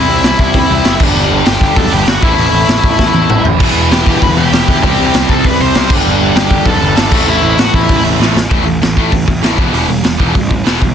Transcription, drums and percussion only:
0.23 snare loud
0.23 open hi-hat medium
0.39 kick medium
0.54 kick loud
0.54 open hi-hat medium
0.84 snare loud
0.84 open hi-hat medium
1.00 kick loud
1.00 crash loud
1.46 snare loud
1.46 open hi-hat medium
1.61 kick medium
1.76 kick loud
1.76 open hi-hat medium
2.07 snare loud
2.07 open hi-hat medium
2.23 kick loud
2.38 open hi-hat medium
2.68 snare loud
2.68 open hi-hat medium
2.84 kick loud
2.99 kick loud
2.99 snare medium
3.14 high tom medium
3.30 mid tom loud
3.45 floor tom medium
3.60 kick loud
3.60 crash loud
3.91 snare loud
3.91 open hi-hat medium
4.07 kick medium
4.22 kick loud
4.22 open hi-hat medium
4.52 snare loud
4.52 open hi-hat medium
4.68 kick loud
4.84 kick loud
4.84 open hi-hat medium
5.14 snare loud
5.14 open hi-hat medium
5.29 kick medium
5.44 kick loud
5.44 open hi-hat medium
5.74 snare loud
5.74 open hi-hat medium
5.90 kick loud
5.90 crash loud
6.36 snare loud
6.36 open hi-hat medium
6.51 kick medium
6.65 kick loud
6.65 open hi-hat medium
6.96 snare loud
6.96 open hi-hat medium
7.12 kick loud
7.12 crash loud
7.58 snare loud
7.58 open hi-hat medium
7.74 kick loud
7.89 kick loud
7.89 open hi-hat medium
8.22 snare medium
8.37 snare loud
8.51 kick loud
8.51 open hi-hat medium
8.82 snare loud
8.82 open hi-hat medium
8.97 kick medium
9.12 kick loud
9.12 open hi-hat medium
9.28 kick medium
9.43 snare loud
9.43 open hi-hat medium
9.58 kick medium
9.74 open hi-hat medium
10.04 snare loud
10.04 open hi-hat medium
10.20 kick medium
10.35 kick loud
10.35 open hi-hat medium
10.51 kick medium
10.66 snare loud
10.66 open hi-hat medium
10.82 kick medium

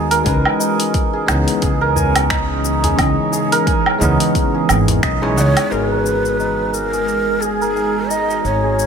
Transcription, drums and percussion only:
0.11 open hi-hat medium
0.11 cabasa soft
0.26 kick loud
0.26 open hi-hat soft
0.26 cabasa soft
0.45 low woodblock medium
0.61 cabasa medium
0.80 open hi-hat medium
0.80 cabasa soft
0.94 kick loud
0.94 open hi-hat soft
0.94 cabasa soft
1.28 finger snap medium
1.28 cabasa medium
1.28 low woodblock medium
1.48 open hi-hat medium
1.48 cabasa soft
1.62 kick loud
1.62 open hi-hat soft
1.62 cabasa soft
1.96 darbuka dum medium
1.96 cabasa medium
2.16 open hi-hat medium
2.16 cabasa soft
2.16 low woodblock medium
2.30 finger snap medium
2.30 kick medium
2.30 open hi-hat soft
2.30 cabasa soft
2.65 cabasa medium
2.84 open hi-hat medium
2.84 darbuka dum medium
2.84 cabasa soft
2.99 kick loud
2.99 open hi-hat soft
2.99 cabasa soft
2.99 low woodblock medium
3.32 darbuka ka soft
3.32 cabasa medium
3.52 open hi-hat medium
3.52 cabasa soft
3.67 kick loud
3.67 open hi-hat soft
3.67 cabasa soft
3.86 low woodblock medium
4.00 darbuka tek soft
4.00 darbuka dum medium
4.00 cabasa medium
4.20 open hi-hat medium
4.20 cabasa soft
4.35 kick loud
4.35 open hi-hat soft
4.35 cabasa soft
4.69 cabasa medium
4.69 low woodblock medium
4.88 open hi-hat medium
4.88 darbuka ka medium
4.88 darbuka dum medium
4.88 cabasa soft
5.03 finger snap medium
5.03 kick loud
5.03 open hi-hat soft
5.03 cabasa soft
5.23 darbuka tek medium
5.36 darbuka tek soft
5.36 cabasa medium
5.57 open hi-hat medium
5.57 cabasa soft
5.57 low woodblock medium
5.72 cabasa soft
6.06 cabasa medium
6.25 cabasa soft
6.40 cabasa soft
6.74 cabasa medium
6.93 cabasa soft
7.08 cabasa soft
7.42 cabasa medium
7.62 cabasa soft
7.76 cabasa soft
8.10 cabasa medium
8.30 cabasa soft
8.45 cabasa soft
8.79 cabasa medium

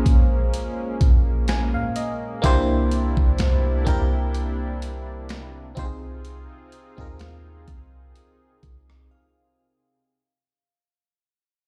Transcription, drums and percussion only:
0.06 kick medium
0.06 closed hi-hat medium
0.54 closed hi-hat medium
1.01 kick loud
1.01 closed hi-hat medium
1.48 snare loud
1.48 closed hi-hat medium
1.96 closed hi-hat medium
2.44 kick loud
2.44 closed hi-hat medium
2.92 closed hi-hat medium
3.17 kick medium
3.38 snare loud
3.38 closed hi-hat medium
3.87 kick medium
3.87 closed hi-hat medium
4.35 closed hi-hat medium
4.82 closed hi-hat medium
5.29 snare loud
5.29 closed hi-hat medium
5.77 kick loud
5.77 closed hi-hat medium
6.25 closed hi-hat medium
6.72 closed hi-hat medium
6.98 kick medium
7.19 snare loud
7.19 closed hi-hat medium
7.68 kick medium
7.68 closed hi-hat medium
8.16 closed hi-hat medium
8.63 kick medium
8.63 closed hi-hat medium
8.90 cross-stick medium

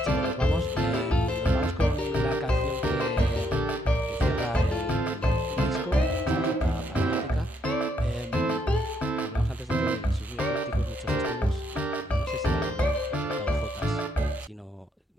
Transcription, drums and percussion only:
0.07 bombo rim medium
0.07 high conga medium
0.07 short guiro medium
0.24 bombo rim medium
0.24 short guiro medium
0.42 bombo low medium
0.42 bombo rim medium
0.42 high conga soft
0.42 long guiro medium
0.59 low conga medium
0.77 bombo rim medium
0.77 high conga medium
0.77 short guiro medium
0.93 bombo rim medium
0.93 high conga medium
0.93 short guiro medium
1.11 bombo low medium
1.11 bombo rim medium
1.11 low conga medium
1.11 long guiro medium
1.45 bombo low medium
1.45 bombo rim medium
1.45 low conga medium
1.45 short guiro medium
1.63 bombo rim medium
1.63 low conga medium
1.63 short guiro medium
1.80 bombo low medium
1.80 bombo rim medium
1.80 cowbell loud
1.80 high conga soft
1.80 long guiro medium
2.14 bombo rim medium
2.14 high conga medium
2.14 short guiro medium
2.31 bombo rim medium
2.31 short guiro medium
2.48 bombo low medium
2.48 bombo rim medium
2.48 cowbell medium
2.48 high conga soft
2.48 long guiro medium
2.83 bombo rim medium
2.83 high conga medium
2.83 short guiro medium
3.00 bombo rim medium
3.00 short guiro medium
3.17 bombo low medium
3.17 bombo rim medium
3.17 cowbell loud
3.17 long guiro medium
3.35 low conga medium
3.51 bombo rim medium
3.51 high conga medium
3.51 short guiro medium
3.69 bombo rim medium
3.69 short guiro medium
3.86 bombo low medium
3.86 bombo rim medium
3.86 cowbell medium
3.86 high conga soft
3.86 long guiro medium
4.20 bombo low medium
4.20 bombo rim medium
4.20 high conga medium
4.20 low conga medium
4.20 low timbale medium
4.20 short guiro medium
4.38 bombo rim medium
4.38 short guiro medium
4.55 bombo low medium
4.55 bombo rim medium
4.55 cowbell loud
4.55 long guiro medium
4.89 bombo rim medium
4.89 high conga medium
4.89 short guiro medium
5.06 bombo rim medium
5.06 short guiro medium
5.22 bombo low medium
5.22 bombo rim medium
5.22 cowbell medium
5.22 high conga soft
5.22 long guiro medium
5.58 bombo rim medium
5.58 high conga medium
5.58 short guiro medium
5.75 bombo rim medium
5.75 short guiro medium
5.92 bombo low medium
5.92 bombo rim medium
5.92 cowbell loud
5.92 high conga soft
5.92 high timbale medium
5.92 long guiro medium
6.10 low conga medium
6.10 high timbale medium
6.27 bombo rim medium
6.27 high conga medium
6.27 high timbale medium
6.27 short guiro medium
6.44 bombo rim medium
6.44 high timbale medium
6.44 short guiro medium
6.61 bombo low medium
6.61 bombo rim medium
6.61 cowbell medium
6.61 high conga soft
6.61 long guiro medium
6.79 low timbale medium
6.95 bombo rim medium
6.95 high conga medium
6.95 low conga medium
6.95 low timbale loud
6.95 short guiro medium
7.12 bombo rim medium
7.12 low timbale loud
7.12 short guiro medium
7.30 bombo low medium
7.30 bombo rim medium
7.30 high conga soft
7.30 long guiro medium
7.64 bombo rim medium
7.64 high conga medium
7.64 short guiro medium
7.81 bombo rim medium
7.81 short guiro medium
7.98 bombo low medium
7.98 bombo rim medium
7.98 high conga soft
7.98 long guiro medium
8.33 bombo rim medium
8.33 high conga medium
8.33 short guiro medium
8.49 bombo rim medium
8.49 short guiro medium
8.67 bombo low medium
8.67 bombo rim medium
8.67 high conga soft
8.67 long guiro medium
9.01 bombo rim medium
9.01 high conga medium
9.01 short guiro medium
9.18 bombo rim medium
9.18 short guiro medium
9.35 bombo low medium
9.35 bombo rim medium
9.35 high conga soft
9.35 long guiro medium
9.70 bombo rim medium
9.70 high conga medium
9.70 low conga medium
9.70 short guiro medium
9.87 bombo rim medium
9.87 short guiro medium
10.04 bombo low medium
10.04 bombo rim medium
10.04 high conga soft
10.04 long guiro medium
10.39 bombo rim medium
10.39 high conga medium
10.39 short guiro medium
10.56 bombo rim medium
10.56 short guiro medium
10.73 bombo low medium
10.73 bombo rim medium
10.73 high conga soft
10.73 long guiro medium
11.07 bombo rim medium
11.07 high conga medium
11.07 short guiro medium
11.25 bombo rim medium
11.25 short guiro medium
11.42 bombo low medium
11.42 bombo rim medium
11.42 high conga soft
11.42 long guiro medium
11.76 bombo rim medium
11.76 high conga medium
11.76 short guiro medium
11.93 bombo rim medium
11.93 short guiro medium
12.11 bombo low medium
12.11 bombo rim medium
12.11 high conga soft
12.11 long guiro medium
12.45 bombo low medium
12.45 bombo rim medium
12.45 high conga medium
12.45 low conga medium
12.45 short guiro medium
12.62 bombo rim medium
12.62 short guiro medium
12.79 bombo low medium
12.79 bombo rim medium
12.79 cowbell loud
12.79 high conga soft
12.79 long guiro medium
13.13 bombo rim medium
13.13 high conga medium
13.13 short guiro medium
13.31 bombo rim medium
13.31 short guiro medium
13.48 bombo low medium
13.48 bombo rim medium
13.48 cowbell medium
13.48 high conga soft
13.48 long guiro medium
13.82 bombo rim medium
13.82 high conga medium
13.82 short guiro medium
13.99 bombo rim medium
13.99 short guiro medium
14.16 bombo low medium
14.16 bombo rim medium
14.16 cowbell loud
14.16 high conga soft
14.16 long guiro medium

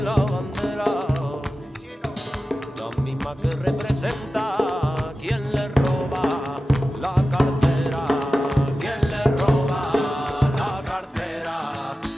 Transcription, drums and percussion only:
0.17 kendang high soft
0.17 kendang low soft
0.41 kendang slap soft
0.53 kendang slap soft
0.64 kendang high soft
0.86 kendang high soft
0.99 kendang slap soft
1.09 kendang slap soft
1.09 kendang low soft
1.22 kendang slap soft
1.34 kendang slap soft
2.04 kendang high soft
2.04 kendang low soft
2.27 kendang slap soft
2.39 kendang slap soft
2.51 kendang high soft
2.86 kendang slap soft
2.98 kendang slap soft
2.98 kendang low soft
3.10 kendang slap soft
3.20 kendang slap soft
3.44 kendang slap soft
3.44 kendang low soft
3.67 kendang high soft
3.67 kendang low soft
3.90 kendang high soft
3.90 kendang low soft
4.01 kendang slap soft
4.13 kendang slap soft
4.24 kendang slap soft
4.36 kendang high soft
4.59 kendang slap soft
4.59 kendang high soft
4.72 kendang slap soft
4.83 kendang slap soft
4.83 kendang low soft
4.95 kendang slap soft
5.06 kendang slap soft
5.31 kendang slap soft
5.31 kendang low soft
5.54 kendang slap soft
5.54 kendang high soft
5.54 kendang low soft
5.77 kendang high medium
5.77 kendang low medium
6.01 kendang slap soft
6.12 kendang slap soft
6.24 kendang high medium
6.58 kendang slap soft
6.70 kendang slap soft
6.70 kendang low medium
6.82 kendang slap soft
6.94 kendang slap soft
7.17 kendang slap soft
7.17 kendang low medium
7.40 kendang high medium
7.40 kendang low medium
7.63 kendang high medium
7.63 kendang low medium
7.86 kendang slap soft
7.98 kendang slap soft
8.10 kendang high medium
8.33 kendang high medium
8.45 kendang slap soft
8.57 kendang slap soft
8.57 kendang low medium
8.68 kendang slap soft
8.80 kendang slap soft
9.03 kendang slap soft
9.03 kendang low medium
9.26 kendang high medium
9.26 kendang low soft
9.48 kendang high medium
9.48 kendang low medium
9.83 kendang slap soft
9.95 kendang high medium
10.31 kendang slap soft
10.42 kendang slap soft
10.42 kendang low medium
10.54 kendang slap soft
10.67 kendang slap soft

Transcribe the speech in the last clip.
la bandera, la misma que representa quien le roba la cartera, quien le roba la cartera.